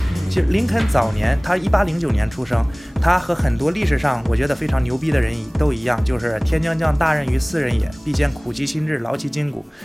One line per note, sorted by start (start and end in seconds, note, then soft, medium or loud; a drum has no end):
0.04 0.13 F#2 medium
0.04 closed hi-hat soft
0.04 shaker soft
0.15 0.24 F#2 loud
0.15 open hi-hat loud
0.15 shaker medium
0.26 0.35 F#2 medium
0.26 shaker soft
0.37 kick loud
0.37 closed hi-hat medium
0.37 shaker medium
0.48 0.57 F#2 medium
0.48 closed hi-hat soft
0.48 shaker soft
0.58 0.67 F#2 loud
0.58 open hi-hat loud
0.58 shaker medium
0.69 0.78 F#2 medium
0.69 closed hi-hat soft
0.69 shaker soft
0.80 kick loud
0.80 clap loud
0.80 closed hi-hat medium
0.80 shaker medium
0.91 1.00 F#2 medium
0.91 closed hi-hat soft
0.91 shaker soft
1.02 1.11 G#2 loud
1.02 open hi-hat loud
1.02 shaker medium
1.12 1.21 F#1 medium
1.12 open hi-hat medium
1.12 shaker soft
1.23 kick loud
1.23 closed hi-hat medium
1.34 closed hi-hat soft
1.45 open hi-hat loud
1.56 closed hi-hat soft
1.67 kick loud
1.67 closed hi-hat medium
1.77 closed hi-hat soft
1.88 open hi-hat loud
1.99 closed hi-hat soft
2.10 kick loud
2.10 closed hi-hat medium
2.20 closed hi-hat soft
2.31 open hi-hat loud
2.42 closed hi-hat medium
2.53 kick loud
2.53 closed hi-hat medium
2.64 closed hi-hat soft
2.74 open hi-hat loud
2.85 closed hi-hat soft
2.96 kick loud
2.96 closed hi-hat medium
3.07 closed hi-hat medium
3.18 open hi-hat medium
3.28 closed hi-hat medium
3.39 kick loud
3.39 closed hi-hat medium
3.50 closed hi-hat medium
3.61 open hi-hat loud
3.71 closed hi-hat medium
3.82 kick loud
3.82 closed hi-hat medium
3.93 closed hi-hat soft
4.04 open hi-hat medium
4.15 closed hi-hat soft
4.25 kick loud
4.25 closed hi-hat medium
4.36 closed hi-hat soft
4.47 open hi-hat loud
4.58 open hi-hat medium
4.69 kick loud
4.69 closed hi-hat medium
4.79 closed hi-hat medium
4.90 open hi-hat medium
5.01 closed hi-hat medium
5.12 kick loud
5.12 closed hi-hat medium
5.23 closed hi-hat medium
5.33 open hi-hat loud
5.44 closed hi-hat medium
5.55 kick loud
5.55 closed hi-hat medium
5.66 closed hi-hat soft
5.76 open hi-hat medium
5.87 closed hi-hat medium
5.98 kick loud
5.98 closed hi-hat medium
6.09 closed hi-hat soft
6.20 open hi-hat medium
6.30 closed hi-hat medium
6.41 kick loud
6.41 closed hi-hat medium
6.52 closed hi-hat medium
6.63 open hi-hat loud
6.74 closed hi-hat medium
6.84 kick loud
6.84 closed hi-hat medium
6.95 closed hi-hat medium
7.06 open hi-hat loud
7.17 closed hi-hat medium
7.28 kick loud
7.28 closed hi-hat medium
7.38 closed hi-hat medium
7.49 open hi-hat medium
7.60 closed hi-hat medium
7.71 kick loud
7.71 closed hi-hat medium
7.81 closed hi-hat medium
7.92 open hi-hat medium
8.03 open hi-hat medium
8.14 kick loud
8.14 crash medium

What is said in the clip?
其实林肯早年，他一八零九年出生，他和很多历史上我觉得非常牛逼的人都一样，就是天将降大任于斯人也，必先苦其心志，劳其筋骨。